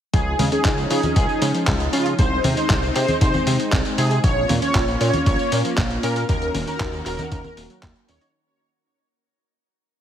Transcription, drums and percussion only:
0.14 kick loud
0.14 closed hi-hat medium
0.14 tambourine soft
0.39 open hi-hat loud
0.39 tambourine medium
0.39 high conga medium
0.52 closed hi-hat medium
0.52 tambourine soft
0.65 kick loud
0.65 clap loud
0.65 closed hi-hat medium
0.65 tambourine soft
0.78 tambourine soft
0.90 open hi-hat loud
0.90 tambourine medium
1.03 closed hi-hat medium
1.03 tambourine soft
1.03 high conga medium
1.16 kick loud
1.16 closed hi-hat medium
1.16 tambourine soft
1.29 tambourine soft
1.42 open hi-hat loud
1.42 tambourine medium
1.55 closed hi-hat medium
1.55 tambourine soft
1.67 kick loud
1.67 clap loud
1.67 closed hi-hat medium
1.67 tambourine soft
1.80 closed hi-hat soft
1.80 tambourine soft
1.93 open hi-hat loud
1.93 tambourine medium
2.06 closed hi-hat medium
2.06 tambourine soft
2.19 kick loud
2.19 closed hi-hat medium
2.19 tambourine soft
2.44 open hi-hat loud
2.44 tambourine medium
2.44 high conga medium
2.57 closed hi-hat medium
2.57 tambourine soft
2.70 kick loud
2.70 clap loud
2.70 closed hi-hat medium
2.70 tambourine soft
2.83 tambourine soft
2.96 clap soft
2.96 open hi-hat loud
2.96 tambourine medium
3.08 closed hi-hat medium
3.08 tambourine soft
3.08 high conga medium
3.21 kick loud
3.21 closed hi-hat medium
3.21 tambourine soft
3.34 tambourine soft
3.34 high conga medium
3.47 open hi-hat loud
3.47 tambourine medium
3.60 closed hi-hat medium
3.60 tambourine soft
3.72 kick loud
3.72 clap loud
3.72 closed hi-hat medium
3.72 tambourine soft
3.85 closed hi-hat soft
3.85 tambourine soft
3.98 open hi-hat loud
3.98 tambourine medium
4.11 closed hi-hat medium
4.11 tambourine soft
4.24 kick loud
4.24 closed hi-hat medium
4.24 tambourine soft
4.49 open hi-hat loud
4.49 tambourine medium
4.49 high conga medium
4.62 closed hi-hat medium
4.62 tambourine soft
4.75 kick loud
4.75 clap loud
4.75 closed hi-hat medium
4.75 tambourine soft
4.88 tambourine soft
5.01 open hi-hat loud
5.01 tambourine medium
5.13 closed hi-hat medium
5.13 tambourine soft
5.13 high conga medium
5.26 kick loud
5.26 closed hi-hat medium
5.26 tambourine soft
5.39 tambourine soft
5.52 open hi-hat loud
5.52 tambourine medium
5.65 closed hi-hat medium
5.65 tambourine soft
5.78 kick loud
5.78 clap loud
5.78 closed hi-hat medium
5.78 tambourine soft
5.91 closed hi-hat soft
5.91 tambourine soft
6.03 open hi-hat loud
6.03 tambourine medium
6.16 closed hi-hat medium
6.16 tambourine soft
6.29 kick loud
6.29 closed hi-hat medium
6.29 tambourine soft
6.42 closed hi-hat soft
6.55 open hi-hat loud
6.55 tambourine medium
6.55 high conga medium
6.67 closed hi-hat medium
6.67 tambourine soft
6.80 kick loud
6.80 clap loud
6.80 closed hi-hat medium
6.80 tambourine soft
6.93 tambourine soft
7.06 clap soft
7.06 open hi-hat loud
7.06 tambourine medium
7.19 closed hi-hat medium
7.19 tambourine soft
7.19 high conga medium
7.32 kick loud
7.32 closed hi-hat medium
7.32 tambourine soft
7.44 tambourine soft
7.44 high conga medium
7.57 open hi-hat loud
7.57 tambourine medium
7.70 closed hi-hat medium
7.70 tambourine soft
7.83 kick loud
7.83 clap loud
7.83 closed hi-hat medium
7.83 tambourine soft
7.96 closed hi-hat soft
7.96 tambourine soft
8.09 open hi-hat loud
8.09 tambourine medium
8.21 closed hi-hat medium
8.21 tambourine soft

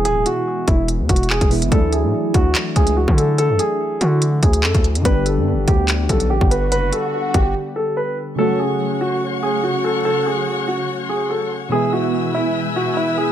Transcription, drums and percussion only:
0.05 closed hi-hat medium
0.26 closed hi-hat medium
0.68 kick loud
0.68 closed hi-hat medium
0.88 closed hi-hat medium
1.09 kick medium
1.09 closed hi-hat medium
1.16 closed hi-hat medium
1.23 closed hi-hat soft
1.30 clap loud
1.41 kick loud
1.41 closed hi-hat medium
1.51 closed hi-hat soft
1.51 open hi-hat medium
1.62 closed hi-hat medium
1.72 kick loud
1.72 closed hi-hat medium
1.93 closed hi-hat medium
2.34 kick loud
2.34 closed hi-hat medium
2.55 clap loud
2.55 closed hi-hat medium
2.76 kick medium
2.76 closed hi-hat medium
2.87 closed hi-hat medium
3.08 kick loud
3.18 closed hi-hat medium
3.38 closed hi-hat medium
3.59 closed hi-hat medium
4.01 closed hi-hat medium
4.22 closed hi-hat medium
4.43 kick medium
4.43 closed hi-hat medium
4.53 closed hi-hat medium
4.63 clap loud
4.75 kick loud
4.75 closed hi-hat medium
4.84 closed hi-hat medium
4.95 closed hi-hat medium
5.05 kick loud
5.05 closed hi-hat medium
5.26 closed hi-hat medium
5.68 kick loud
5.68 closed hi-hat medium
5.88 clap loud
5.88 closed hi-hat medium
6.09 kick medium
6.09 closed hi-hat medium
6.20 closed hi-hat medium
6.41 kick loud
6.51 closed hi-hat medium
6.72 closed hi-hat medium
6.93 closed hi-hat medium
7.34 kick loud
7.34 closed hi-hat medium

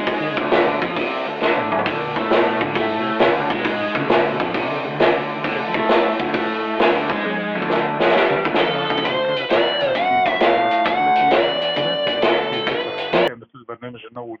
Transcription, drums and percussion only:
0.07 kick loud
0.07 open hi-hat medium
0.37 kick loud
0.51 snare loud
0.51 open hi-hat medium
0.82 kick loud
0.96 kick loud
0.96 open hi-hat medium
1.41 snare medium
1.72 mid tom medium
1.79 floor tom medium
1.86 kick loud
1.86 open hi-hat medium
2.16 kick loud
2.30 snare medium
2.30 open hi-hat medium
2.61 kick loud
2.75 kick loud
2.75 open hi-hat medium
3.19 snare loud
3.19 open hi-hat medium
3.50 kick loud
3.64 kick loud
3.64 open hi-hat medium
3.95 kick loud
4.09 snare loud
4.09 open hi-hat medium
4.40 kick loud
4.54 kick loud
4.54 open hi-hat medium
4.99 snare loud
4.99 open hi-hat medium
5.44 kick loud
5.44 open hi-hat medium
5.74 kick loud
5.89 snare loud
5.89 open hi-hat medium
6.20 kick loud
6.34 kick loud
6.34 open hi-hat medium
6.79 snare loud
6.79 open hi-hat medium
7.10 kick loud
7.25 high tom medium
7.55 high tom medium
7.62 kick medium
7.70 snare medium
8.00 snare medium
8.08 snare medium
8.16 snare medium
8.45 kick medium
8.54 snare medium
8.60 kick medium
8.90 kick loud
8.98 kick medium
9.05 kick medium
9.05 closed hi-hat medium
9.36 closed hi-hat medium
9.50 snare medium
9.50 closed hi-hat medium
9.81 closed hi-hat soft
9.95 kick medium
9.95 closed hi-hat medium
10.26 kick medium
10.26 closed hi-hat medium
10.40 snare loud
10.40 closed hi-hat medium
10.71 closed hi-hat medium
10.86 kick loud
10.86 closed hi-hat medium
11.15 closed hi-hat medium
11.31 snare medium
11.31 closed hi-hat medium
11.61 closed hi-hat medium
11.76 kick medium
11.76 closed hi-hat medium
12.07 kick medium
12.07 closed hi-hat medium
12.22 snare loud
12.22 closed hi-hat medium
12.53 closed hi-hat medium
12.67 kick loud
12.67 closed hi-hat medium
12.98 closed hi-hat medium
13.13 snare medium
13.13 closed hi-hat medium

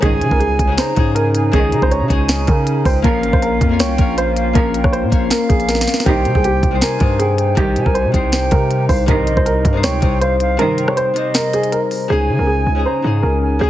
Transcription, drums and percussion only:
0.02 kick loud
0.02 closed hi-hat medium
0.21 closed hi-hat medium
0.31 kick medium
0.41 closed hi-hat medium
0.59 kick medium
0.59 closed hi-hat medium
0.78 snare loud
0.78 closed hi-hat medium
0.96 kick loud
0.96 closed hi-hat medium
1.16 closed hi-hat medium
1.35 closed hi-hat medium
1.53 kick loud
1.53 closed hi-hat medium
1.72 closed hi-hat medium
1.82 kick loud
1.91 closed hi-hat medium
2.10 kick medium
2.10 closed hi-hat medium
2.29 snare loud
2.29 closed hi-hat medium
2.47 kick loud
2.47 closed hi-hat medium
2.67 closed hi-hat medium
2.85 kick loud
2.85 open hi-hat medium
3.04 kick loud
3.04 closed hi-hat medium
3.23 closed hi-hat medium
3.33 kick loud
3.42 closed hi-hat medium
3.61 kick medium
3.61 closed hi-hat medium
3.80 snare loud
3.80 closed hi-hat medium
3.98 kick loud
3.98 closed hi-hat medium
4.18 closed hi-hat medium
4.37 closed hi-hat medium
4.55 kick loud
4.55 closed hi-hat medium
4.74 closed hi-hat medium
4.84 kick loud
4.84 cross-stick medium
4.93 closed hi-hat medium
5.12 kick medium
5.12 closed hi-hat medium
5.30 snare loud
5.30 closed hi-hat medium
5.50 kick loud
5.50 closed hi-hat medium
5.60 closed hi-hat medium
5.69 snare medium
5.69 closed hi-hat medium
5.75 snare medium
5.81 snare medium
5.87 snare medium
5.87 open hi-hat medium
5.94 snare loud
6.00 snare loud
6.06 kick loud
6.06 closed hi-hat medium
6.25 closed hi-hat medium
6.35 kick loud
6.44 closed hi-hat medium
6.63 kick medium
6.63 closed hi-hat medium
6.81 snare loud
6.81 closed hi-hat medium
7.00 kick loud
7.00 closed hi-hat medium
7.20 closed hi-hat medium
7.38 closed hi-hat medium
7.57 kick loud
7.57 closed hi-hat medium
7.76 closed hi-hat medium
7.86 kick medium
7.95 closed hi-hat medium
8.14 kick medium
8.14 closed hi-hat medium
8.32 snare loud
8.32 closed hi-hat medium
8.51 kick loud
8.51 closed hi-hat medium
8.71 closed hi-hat medium
8.89 kick loud
8.89 open hi-hat medium
9.08 kick loud
9.08 closed hi-hat medium
9.27 closed hi-hat medium
9.37 kick loud
9.46 closed hi-hat medium
9.65 kick medium
9.65 closed hi-hat medium
9.83 snare loud
9.83 closed hi-hat medium
10.02 kick loud
10.02 closed hi-hat medium
10.22 closed hi-hat medium
10.40 closed hi-hat medium
10.59 closed hi-hat medium
10.78 closed hi-hat medium
10.88 cross-stick medium
10.97 closed hi-hat medium
11.16 closed hi-hat medium
11.34 snare loud
11.34 closed hi-hat medium
11.53 closed hi-hat medium
11.63 closed hi-hat medium
11.72 closed hi-hat medium
11.91 open hi-hat medium

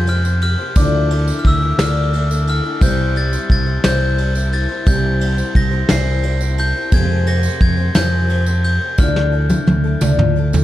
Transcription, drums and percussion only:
0.07 ride medium
0.25 tambourine medium
0.41 ride medium
0.76 kick loud
0.76 ride medium
0.76 tambourine medium
1.10 ride medium
1.28 tambourine medium
1.45 kick medium
1.45 ride medium
1.79 snare loud
1.79 ride loud
1.79 tambourine loud
2.13 ride medium
2.13 tambourine soft
2.31 tambourine medium
2.47 ride medium
2.47 tambourine soft
2.81 kick loud
2.81 ride medium
2.81 tambourine loud
3.16 ride medium
3.33 tambourine medium
3.50 kick medium
3.50 ride medium
3.84 snare loud
3.84 ride medium
3.84 tambourine loud
4.18 ride medium
4.35 tambourine medium
4.52 ride medium
4.86 kick loud
4.86 ride medium
4.86 tambourine loud
5.21 ride medium
5.38 tambourine medium
5.55 kick medium
5.55 ride medium
5.89 snare loud
5.89 ride loud
5.89 tambourine loud
6.23 ride medium
6.41 tambourine medium
6.58 ride medium
6.92 kick loud
6.92 ride medium
6.92 tambourine loud
7.27 ride medium
7.43 tambourine medium
7.60 kick medium
7.60 ride medium
7.95 snare loud
7.95 ride medium
7.95 tambourine loud
8.29 ride medium
8.46 tambourine medium
8.64 ride medium
8.98 kick loud
8.98 snare medium
8.98 tambourine loud
9.16 snare medium
9.50 high tom medium
9.50 tambourine medium
9.67 high tom medium
9.67 tambourine soft
10.01 mid tom loud
10.01 tambourine loud
10.19 mid tom medium
10.53 floor tom loud
10.53 tambourine medium

